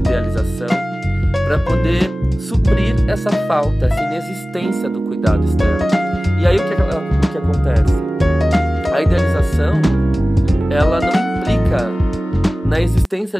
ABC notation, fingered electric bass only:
X:1
M:4/4
L:1/16
Q:"Swing 16ths" 1/4=92
K:Ebdor
V:1 name="Fingered electric bass" clef=bass
F,,,3 z3 G,,,4 B,,,2 z C,, z =A,,, | B,,,3 z3 A,,,2 z8 | E,,3 z3 G,,2 z3 D,, z F,, D,,2 | z2 E,,4 z F,,2 z E,, E, C,,2 =G,,,2 |
F,,,3 z3 =A,,,2 z3 F,,, z A,,, A,,,2 |]